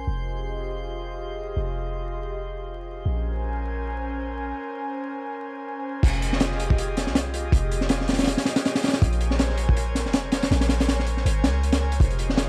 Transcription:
Already playing: C5 C6
0.07 F1 F4 G4 G#4 D#5
1.56 F1
3.05 A#1 C#4 A#4 C5 G#5
6.03 F1 F4 G4 G#4 D#5, kick, closed hi-hat, crash
6.13 closed hi-hat
6.22 closed hi-hat
6.33 snare
6.40 snare, closed hi-hat
6.51 snare
6.60 closed hi-hat
6.70 kick
6.78 closed hi-hat
6.97 snare, closed hi-hat
7.07 C2, snare
7.15 snare, closed hi-hat
7.34 F4 G4 G#4 D#5, closed hi-hat
7.52 F1 F4 G4 G#4 D#5, kick, closed hi-hat
7.72 closed hi-hat
7.81 snare
7.89 snare, closed hi-hat
8.01 snare
8.08 snare, closed hi-hat
8.13 snare, closed hi-hat
8.19 snare, closed hi-hat
8.23 snare, closed hi-hat
8.27 F4 G4 G#4 D#5, snare, closed hi-hat
8.37 snare, closed hi-hat
8.45 snare, closed hi-hat
8.56 snare, closed hi-hat
8.65 snare, closed hi-hat
8.75 snare, closed hi-hat
8.83 F4 G4 G#4 D#5, snare, closed hi-hat
8.88 snare, closed hi-hat
8.93 snare, closed hi-hat
9.02 A#1 A#4 C5 C#5 G#5, kick, closed hi-hat
9.13 closed hi-hat
9.21 closed hi-hat
9.31 snare
9.39 snare, closed hi-hat
9.49 snare
9.58 closed hi-hat
9.69 kick
9.77 closed hi-hat
9.95 snare, closed hi-hat
10.05 F1, snare
10.13 snare, closed hi-hat
10.32 A#4 C5 C#5 G#5, snare, closed hi-hat
10.43 snare, closed hi-hat
10.51 A#1 A#4 C5 C#5 G#5, snare, closed hi-hat
10.61 snare, closed hi-hat
10.69 snare, closed hi-hat
10.80 snare, closed hi-hat
10.88 snare, closed hi-hat
10.99 snare
11.07 closed hi-hat
11.17 snare
11.25 G#1 A#4 C5 C#5 G#5, closed hi-hat
11.44 C#2, snare, closed hi-hat
11.63 closed hi-hat
11.72 snare, closed hi-hat
11.81 A#4 C5 C#5 G#5
11.92 closed hi-hat
12.00 F1 F4 G4 G#4 D#5, kick, closed hi-hat
12.10 closed hi-hat
12.19 closed hi-hat
12.29 snare
12.37 snare, closed hi-hat

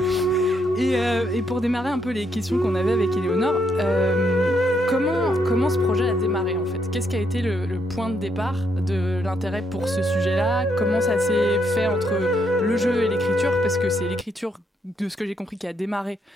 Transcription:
Already playing: F#2 F#4
2.49 F#4
3.29 A4
3.50 F#2
3.81 B4
5.15 F#4
9.80 C#5
10.70 B4
11.91 A4
12.07 C#5
12.21 B4
12.33 A4
12.47 B4
12.59 A4
12.68 B4
12.80 B4
12.95 A4
13.10 B4

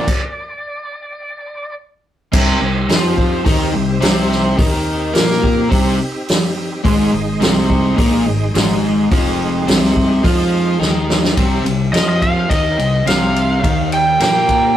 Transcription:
Already playing: D5
0.08 kick, crash
2.32 C2 C3 C4 D#4 G4 C5, kick, crash
2.61 C2 C3
2.89 F2 F3 F4, snare, open hi-hat
3.18 kick
3.45 D#2 D#3 D#4, kick, open hi-hat
3.74 C2 C3
4.00 C2 C3 C4, snare, open hi-hat
4.32 snare
4.57 D#2 D#3 C4 D#4 G4, kick, open hi-hat
5.14 A#2 A#3 A#4, snare, open hi-hat
5.31 snare
5.43 kick
5.69 C2 C3 C4, kick, open hi-hat
6.28 snare, open hi-hat
6.84 G#1 G#2 G#3 D#4 G#4 D#5, kick, open hi-hat
7.12 G#1 G#2
7.40 C2 C3 C4, snare, open hi-hat
7.70 kick
7.96 A#1 A#2 A#3, kick, open hi-hat
8.26 G#1 G#2
8.54 G#1 G#2 G#3, snare, open hi-hat
9.11 F1 F2 F3 G#3 D#4 G#4 D#5, kick, open hi-hat
9.67 C2 C3 C4, snare, open hi-hat
9.84 snare
9.96 kick
10.23 F2 F3 F4, kick, open hi-hat
10.79 D#2 D#3 D#4, snare
11.08 A3 B3, snare
11.13 C4 D4
11.19 E4 F4
11.24 G4 A4, snare
11.30 B4 C5
11.36 C2 C3 C4 D#4 G4 C5 D5, kick, ride
11.64 C2 C3, ride
11.93 F2 F3 F4 D#5, snare, ride
12.09 D#5
12.22 F5, kick, ride
12.49 D#2 D#3 D#4 D#5, kick, ride
12.78 C2 C3, ride
13.06 C2 C3 C4 F5, snare, ride
13.36 ride
13.62 D#2 D#3 D#4 G4 C5, kick, ride
13.92 G5, ride
14.20 A#2 A#3 A#4 G5, snare, ride
14.49 kick, ride

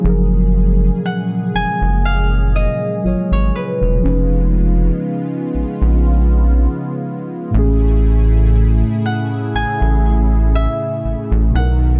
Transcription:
0.01 F#1 A#2 C#3 F3 F#3 G#3 G#4
0.06 G#4 A#4
1.06 F#5
1.55 F#1 G#5
1.82 F#1
2.05 F5
2.56 D#5
3.03 G#1 F#3 F4 G#4
3.07 C#5
3.32 G#1 C#5
3.55 B4
3.82 E1
4.01 C#3 F3 B3 C#4 F4
4.05 F1 D#4
4.09 B4
5.55 A#1
5.82 A#1
7.51 A1 A2 C#3 A3 E4 G#4
7.56 C#4 G#4
9.06 F#5
9.55 A1 G#5
9.82 A1
10.55 E5
11.05 A1
11.32 A1
11.51 B1 B2 D#3 B3 F#4 A#4
11.55 D#4 A#4 F#5

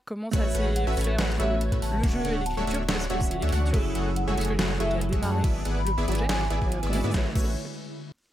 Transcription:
0.31 A1 C#3 A3 B3 C#4 F#4 B4 C#5 E5, kick, closed hi-hat, crash
0.54 A1 A3 C#4 F#4 B4 F#5, closed hi-hat
0.76 F#5, closed hi-hat
0.87 A1 A3 C#4 F#4 B4 E5
0.97 A1 A3 C#4 F#4 B4 C#5, closed hi-hat
1.01 closed hi-hat
1.04 closed hi-hat
1.18 A1 A3 C#4 F#4 B4 F#5, snare, closed hi-hat
1.38 A1 A3 C#4 F#4 B4 C#5 E5, closed hi-hat
1.61 closed hi-hat
1.72 A2 A3 C#4 F#4 B4 E5, kick, closed hi-hat
1.82 A1 A3 C#4 F#4 B4 F#5 A5, open hi-hat
2.03 D1 D3 E3 A3 C#4 D4 F#4 C#5 E5 F#5, kick, closed hi-hat, crash
2.15 F#5
2.25 D1 A3 D4 F#4 C#5 F#5, closed hi-hat
2.46 A5, closed hi-hat
2.57 D1 A3 D4 F#4 C#5 E5
2.67 D1 A3 D4 F#4 C#5 E5, closed hi-hat
2.71 closed hi-hat
2.74 closed hi-hat
2.89 D1 A3 D4 F#4 C#5 F#5, snare, closed hi-hat
3.10 D1 A3 D4 F#4 C#5 E5 F#5, closed hi-hat
3.19 D3 C#4 F#4 F#5, kick
3.23 E5
3.31 closed hi-hat
3.42 D2 A3 D4 F#4 C#5 E5, closed hi-hat
3.52 D2 A3 D4 F#4 C#5 F#5, open hi-hat
3.72 F#1 E3 F#3 A3 E4 F#4 G#4 C#5 E5 G#5, kick, closed hi-hat, crash
3.76 A4
3.95 F#1 A3 F#4 G#4 C#5 F#5, closed hi-hat
4.16 F#5, closed hi-hat
4.27 F#1 A3 F#4 G#4 C#5 E5
4.38 F#1 A3 F#4 G#4 C#5 E5, closed hi-hat
4.41 closed hi-hat
4.45 closed hi-hat
4.59 F#1 A3 F#4 G#4 C#5 F#5, snare, closed hi-hat
4.78 F#1 F#3 A3 E4 F#4 G#4 C#5 E5, closed hi-hat
4.82 A4
5.01 closed hi-hat
5.12 F#1 A3 F#4 G#4 C#5 E5, kick, closed hi-hat
5.23 F#2 A3 F#4 G#4 C#5 F#5 A5, open hi-hat
5.43 G#1 D3 G#3 B3 E4 F#4 G#4 D5 E5, kick, closed hi-hat, crash
5.65 G#1 B3 E4 G#4 D5 F#5, closed hi-hat
5.76 B5
5.87 B5, closed hi-hat
5.98 G#1 B3 E4 G#4 D5 E5
6.08 G#1 B3 E4 G#4 D5 E5, closed hi-hat
6.12 closed hi-hat
6.15 closed hi-hat
6.19 G#5
6.29 G#1 B3 E4 G#4 D5 F#5, snare, closed hi-hat
6.50 G#1 B3 E4 G#4 D5 E5, closed hi-hat
6.62 G#1 B3 E4 G#4 D5 G#5, kick
6.72 closed hi-hat
6.83 G#1 B3 E4 G#4 D5 E5, closed hi-hat
6.92 G#3 E4 F#4 D5, open hi-hat
7.04 G#2 B3 E4 G#4 D5 E5
7.11 A1 A3 F#4 B4 E5, kick, snare
7.17 C#5
7.33 A1 A3 C#4 F#4 B4 E5, kick, crash
7.39 C#5

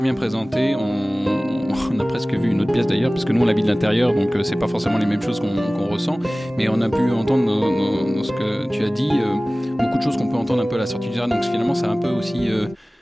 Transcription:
Already playing: C3 G4
0.11 G3
0.53 G3 D#4 D#5
0.90 C4
1.26 G3 D#4 C5
1.62 G3
1.99 C3 A#4
2.36 F3
2.69 F3 D4 G#4
3.05 C4 G4
3.41 F3 D4 G#4
3.74 F3
4.08 B2 G#4
4.48 F3
4.86 F3 D4 F5
5.23 B3
5.57 F3 D4 D5
5.90 F3
6.24 C3 C5
6.58 G3
6.93 G3 D#4 A#4
7.10 G4
7.27 C4 G#4
7.61 G3 D#4 A#4
7.94 G3
8.29 C3 C5
8.70 G#3
9.10 G#3 F4 G#5
9.46 C4
9.79 G#3 F4 F5
10.13 G#3
10.50 B2 B4
10.90 G3
11.31 G3 F4 F5
11.66 F3
12.04 G3 F4 D5
12.38 G3

